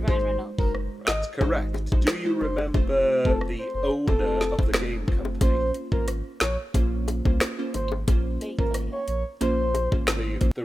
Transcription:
0.07 0.38 G#1 loud
0.07 0.54 G#3 medium
0.07 0.55 D#4 medium
0.07 0.55 F#4 medium
0.07 0.37 C5 loud
0.07 0.55 C5 loud
0.07 kick loud
0.07 high bongo medium
0.58 0.89 F#1 medium
0.58 0.75 G#3 medium
0.58 0.75 D#4 medium
0.58 0.75 F#4 medium
0.58 0.72 A#4 medium
0.58 0.75 C5 medium
0.58 kick medium
0.75 cross-stick medium
1.07 1.24 G#1 medium
1.07 1.23 D#5 medium
1.07 finger snap medium
1.07 snare loud
1.41 1.88 G#1 loud
1.41 1.88 G#3 medium
1.41 1.88 D#4 medium
1.41 1.88 F#4 medium
1.41 1.88 C5 loud
1.41 kick medium
1.41 high bongo medium
1.74 high bongo medium
1.92 2.06 A#1 medium
1.92 2.08 G#3 medium
1.92 2.08 D#4 medium
1.92 2.08 F#4 medium
1.92 2.08 C5 medium
1.92 kick loud
1.92 high bongo medium
2.07 finger snap medium
2.07 cross-stick medium
2.07 snare loud
2.25 2.42 G#3 medium
2.25 2.42 D#4 medium
2.25 2.42 F#4 medium
2.25 2.42 C5 medium
2.41 2.71 F#1 medium
2.41 2.57 C5 medium
2.41 low bongo medium
2.58 high bongo medium
2.74 3.04 F1 loud
2.74 3.21 A3 medium
2.74 3.21 C4 medium
2.74 3.21 F4 medium
2.74 3.21 C5 loud
2.74 kick loud
2.74 high bongo medium
3.25 3.55 F1 loud
3.25 3.42 A3 medium
3.25 3.42 C4 medium
3.25 3.42 F4 medium
3.25 3.39 A4 medium
3.25 3.42 C5 medium
3.25 kick medium
3.41 cross-stick medium
3.59 3.72 C5 medium
3.74 3.90 F#1 medium
3.74 3.90 C5 medium
4.08 4.55 F1 loud
4.08 4.54 A3 medium
4.08 4.55 C4 medium
4.08 4.55 F4 medium
4.08 4.56 A4 loud
4.08 4.55 C5 loud
4.08 kick medium
4.08 high bongo medium
4.41 snare medium
4.41 high bongo medium
4.59 5.04 F1 medium
4.59 5.04 A3 medium
4.59 5.04 C4 medium
4.59 5.04 F4 medium
4.59 5.04 C5 medium
4.59 kick loud
4.59 high bongo medium
4.74 finger snap medium
4.74 cross-stick medium
4.74 snare loud
5.08 5.38 F#1 medium
5.08 5.39 A3 medium
5.08 5.39 C4 medium
5.08 5.39 F4 medium
5.08 5.39 C5 medium
5.08 kick medium
5.08 low bongo medium
5.25 high bongo medium
5.41 5.71 A#1 loud
5.41 5.88 A#3 loud
5.41 5.88 C#4 medium
5.41 5.88 F4 medium
5.41 5.70 C5 loud
5.41 5.88 C5 loud
5.41 kick loud
5.41 closed hi-hat medium
5.41 high bongo medium
5.74 closed hi-hat soft
5.92 6.22 G#1 medium
5.92 6.08 A#3 medium
5.92 6.08 C#4 medium
5.92 6.08 F4 medium
5.92 6.06 A#4 medium
5.92 6.09 C5 medium
5.92 kick medium
6.08 cross-stick medium
6.08 closed hi-hat medium
6.40 6.57 A#1 medium
6.40 6.57 C#5 medium
6.40 finger snap medium
6.40 snare loud
6.40 closed hi-hat soft
6.74 7.21 A#1 loud
6.74 7.21 A#3 medium
6.74 7.21 C#4 medium
6.74 7.21 F4 medium
6.74 7.21 C5 loud
6.74 kick medium
6.74 closed hi-hat medium
6.74 high bongo medium
7.08 closed hi-hat medium
7.08 high bongo medium
7.25 7.40 C2 medium
7.25 7.42 A#3 medium
7.25 7.42 C#4 medium
7.25 7.42 F4 medium
7.25 7.42 C5 medium
7.25 kick loud
7.25 high bongo medium
7.40 finger snap medium
7.40 cross-stick loud
7.40 snare loud
7.40 closed hi-hat medium
7.59 7.75 A#3 medium
7.59 7.75 C#4 medium
7.59 7.75 F4 medium
7.59 7.75 C5 medium
7.74 8.05 G#1 loud
7.74 7.90 C5 medium
7.74 closed hi-hat medium
7.74 low bongo medium
7.92 high bongo medium
8.07 8.38 A#1 loud
8.07 8.54 A#3 medium
8.07 8.54 C#4 medium
8.07 8.55 F4 medium
8.07 8.55 C5 loud
8.07 kick loud
8.07 closed hi-hat medium
8.07 high bongo medium
8.41 closed hi-hat soft
8.59 8.89 G#1 medium
8.59 8.75 A#3 medium
8.59 8.75 C#4 medium
8.59 8.75 F4 medium
8.59 8.73 A#4 medium
8.59 8.75 C5 medium
8.59 kick medium
8.74 cross-stick medium
8.74 closed hi-hat medium
8.92 9.06 C#5 medium
9.08 9.24 A#1 loud
9.08 9.23 C#5 medium
9.08 closed hi-hat soft
9.41 9.88 A#1 loud
9.41 9.88 A#3 medium
9.41 9.88 C#4 medium
9.41 9.88 F4 medium
9.41 9.89 C5 loud
9.41 9.88 C5 loud
9.41 closed hi-hat medium
9.41 high bongo medium
9.74 closed hi-hat medium
9.74 high bongo medium
9.92 10.37 G#1 loud
9.92 10.37 A#3 medium
9.92 10.37 C#4 medium
9.92 10.37 F4 medium
9.92 10.37 C5 medium
9.92 kick loud
9.92 high bongo medium
10.07 finger snap medium
10.07 cross-stick medium
10.07 snare loud
10.07 closed hi-hat medium
10.41 10.52 A#1 medium
10.41 10.52 A#3 medium
10.41 10.52 C#4 medium
10.41 10.52 F4 medium
10.41 10.52 C5 medium
10.41 kick medium
10.41 closed hi-hat soft
10.41 low bongo medium

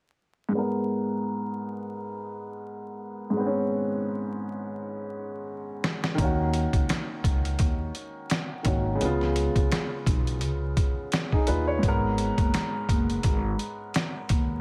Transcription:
0.49 3.29 G#2 medium
0.49 3.31 G#3 medium
0.55 3.33 B3 medium
0.55 3.34 A#4 medium
3.30 6.11 G#2 medium
3.30 6.13 G#3 medium
3.37 6.15 B3 medium
3.37 3.45 C4 medium
3.46 6.19 C#4 medium
5.84 snare loud
6.04 snare medium
6.15 8.59 D#3 medium
6.15 8.61 A#3 medium
6.15 kick loud
6.15 closed hi-hat medium
6.19 6.64 D#2 loud
6.19 8.63 C#4 medium
6.24 8.64 F#4 medium
6.53 closed hi-hat medium
6.73 6.87 C#2 medium
6.73 kick medium
6.73 closed hi-hat medium
6.89 snare loud
6.89 closed hi-hat loud
7.24 7.54 C#2 medium
7.24 kick loud
7.24 closed hi-hat medium
7.45 closed hi-hat soft
7.59 7.89 D#2 loud
7.59 kick medium
7.59 closed hi-hat medium
7.95 closed hi-hat medium
8.30 snare loud
8.30 closed hi-hat medium
8.63 8.95 G#1 medium
8.63 8.99 D#3 medium
8.63 9.00 A#3 medium
8.63 9.01 C#4 medium
8.63 kick medium
8.63 closed hi-hat medium
8.68 9.02 F#4 medium
8.95 11.76 C#3 medium
8.95 11.78 G#3 medium
9.01 9.47 C#2 medium
9.01 11.80 B3 medium
9.01 closed hi-hat medium
9.05 11.11 F4 medium
9.21 snare soft
9.36 closed hi-hat medium
9.56 9.69 C#2 medium
9.56 kick medium
9.56 closed hi-hat medium
9.72 snare loud
9.72 closed hi-hat medium
10.06 10.43 B1 medium
10.06 kick loud
10.06 closed hi-hat medium
10.27 closed hi-hat medium
10.41 10.72 C#2 medium
10.41 closed hi-hat medium
10.77 kick medium
10.77 closed hi-hat medium
11.12 snare loud
11.12 closed hi-hat medium
11.32 11.48 D#4 medium
11.32 11.47 G#4 medium
11.32 kick medium
11.47 11.78 D#2 medium
11.47 11.67 F4 medium
11.47 11.66 B4 medium
11.47 closed hi-hat medium
11.67 12.01 G#4 medium
11.67 12.01 C#5 medium
11.79 14.58 G#2 medium
11.79 14.60 G#3 medium
11.83 12.29 G#1 loud
11.83 14.60 B3 medium
11.83 kick loud
11.83 closed hi-hat medium
11.88 14.60 A#4 medium
12.18 closed hi-hat medium
12.38 12.51 F#1 medium
12.38 kick medium
12.38 closed hi-hat medium
12.54 snare loud
12.54 closed hi-hat medium
12.89 13.18 F#1 medium
12.89 kick medium
12.89 closed hi-hat medium
13.10 closed hi-hat soft
13.23 13.54 G#1 loud
13.23 kick medium
13.23 closed hi-hat medium
13.59 closed hi-hat medium
13.94 snare loud
13.94 closed hi-hat medium
14.29 14.60 D#2 medium
14.29 kick medium
14.29 closed hi-hat medium

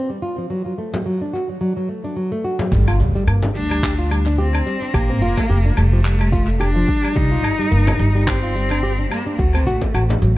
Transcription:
0.10 0.17 G3 medium
0.22 0.36 F4 medium
0.38 0.49 F3 medium
0.50 0.65 F#3 medium
0.66 0.73 F#3 medium
0.78 0.93 A3 medium
0.94 1.05 F#3 medium
0.94 frame drum medium
1.06 1.20 F#3 medium
1.22 1.32 D4 medium
1.33 1.47 F#4 medium
1.49 1.60 F#3 medium
1.61 1.75 F#3 medium
1.77 1.87 F#3 medium
1.89 2.04 A3 medium
2.04 2.15 D4 medium
2.16 2.30 F#3 medium
2.32 2.43 A3 loud
2.44 2.58 F#4 medium
2.59 2.71 F#3 medium
2.59 frame drum medium
2.72 3.01 G1 loud
2.72 2.87 G3 loud
2.72 kick loud
2.72 impact medium
2.72 cabasa soft
2.88 2.99 F4 medium
2.88 cabasa soft
2.88 low woodblock medium
2.99 3.10 D2 medium
2.99 3.14 G3 medium
2.99 cabasa medium
3.15 3.27 G3 medium
3.15 cabasa soft
3.27 3.47 G2 loud
3.27 3.41 A#3 medium
3.27 cabasa soft
3.27 low woodblock medium
3.42 3.50 D4 medium
3.42 frame drum medium
3.42 cabasa soft
3.55 4.60 D2 medium
3.55 3.64 G3 medium
3.55 4.07 D4 loud
3.55 cabasa medium
3.71 3.82 G3 loud
3.71 cabasa soft
3.71 low woodblock medium
3.83 3.98 G4 loud
3.83 kick loud
3.83 clap medium
3.83 cabasa soft
3.98 4.09 F4 medium
3.98 cabasa soft
4.11 4.26 G3 medium
4.11 cabasa medium
4.11 low woodblock medium
4.26 4.38 D4 loud
4.26 cabasa soft
4.38 4.95 C4 loud
4.38 4.47 G4 loud
4.38 cabasa soft
4.54 4.61 D4 medium
4.54 cabasa soft
4.54 low woodblock medium
4.66 4.75 G3 medium
4.66 cabasa medium
4.82 4.93 D4 medium
4.82 cabasa soft
4.93 5.22 A#1 loud
4.93 5.78 A#3 loud
4.93 5.09 G4 loud
4.93 kick loud
4.93 cabasa soft
4.93 low woodblock medium
5.10 5.21 C4 loud
5.10 cabasa soft
5.22 5.32 F1 medium
5.22 5.36 F4 loud
5.22 cabasa medium
5.37 5.49 A3 medium
5.37 kick medium
5.37 frame drum medium
5.37 cabasa soft
5.37 low woodblock medium
5.49 5.69 F1 loud
5.49 5.59 G4 loud
5.49 cabasa soft
5.65 5.72 D4 medium
5.65 cabasa soft
5.77 6.82 F1 loud
5.77 5.86 G3 medium
5.77 6.61 A3 loud
5.77 cabasa medium
5.77 low woodblock medium
5.93 6.00 F3 medium
5.93 cabasa soft
6.05 6.19 G3 medium
6.05 clap medium
6.05 cabasa soft
6.20 6.32 G3 medium
6.20 cabasa soft
6.20 low woodblock medium
6.32 6.47 F4 loud
6.32 kick loud
6.32 cabasa medium
6.48 6.60 A3 medium
6.48 cabasa soft
6.60 7.18 D4 loud
6.60 6.69 G4 loud
6.60 cabasa soft
6.60 low woodblock medium
6.76 6.88 F3 loud
6.76 cabasa soft
6.88 6.97 G3 medium
6.88 kick loud
6.88 cabasa medium
7.04 7.14 G3 medium
7.04 cabasa soft
7.04 low woodblock medium
7.16 7.44 C2 loud
7.16 7.31 G3 loud
7.16 8.30 D#4 loud
7.16 kick loud
7.16 cabasa soft
7.31 7.43 F4 medium
7.31 cabasa soft
7.43 7.54 G1 medium
7.43 7.58 G3 medium
7.43 cabasa medium
7.43 low woodblock medium
7.59 7.71 G3 loud
7.59 cabasa soft
7.71 7.91 G1 loud
7.71 7.86 A#3 medium
7.71 cabasa soft
7.87 7.94 D4 medium
7.87 frame drum medium
7.87 cabasa soft
7.87 low woodblock medium
7.99 9.04 G1 loud
7.99 8.09 G3 medium
7.99 cabasa medium
8.15 8.26 G3 loud
8.15 cabasa soft
8.27 9.11 C4 loud
8.27 8.42 G4 loud
8.27 kick loud
8.27 clap medium
8.27 cabasa soft
8.27 low woodblock medium
8.43 8.54 F4 medium
8.43 cabasa soft
8.55 8.70 G3 medium
8.55 cabasa medium
8.71 8.82 D4 loud
8.71 cabasa soft
8.71 low woodblock medium
8.83 8.92 G4 loud
8.83 cabasa soft
8.99 9.06 D4 medium
8.99 cabasa soft
9.11 9.20 G3 medium
9.11 9.31 A#3 medium
9.11 cabasa medium
9.11 low woodblock medium
9.26 9.37 D4 medium
9.26 cabasa soft
9.32 9.41 A#3 medium
9.39 9.67 D2 medium
9.39 9.94 A3 medium
9.39 9.54 F#4 loud
9.39 kick loud
9.39 cabasa medium
9.54 9.66 C4 loud
9.54 cabasa soft
9.54 low woodblock medium
9.67 9.77 A1 medium
9.67 9.81 F#4 loud
9.67 cabasa medium
9.82 9.94 A3 medium
9.82 kick medium
9.82 frame drum medium
9.82 cabasa soft
9.94 10.14 A1 loud
9.94 10.03 F#4 loud
9.94 cabasa soft
9.94 low woodblock medium
10.10 10.17 D4 medium
10.10 frame drum medium
10.10 cabasa soft
10.22 10.38 A1 loud
10.22 10.31 F#3 medium
10.22 cabasa medium

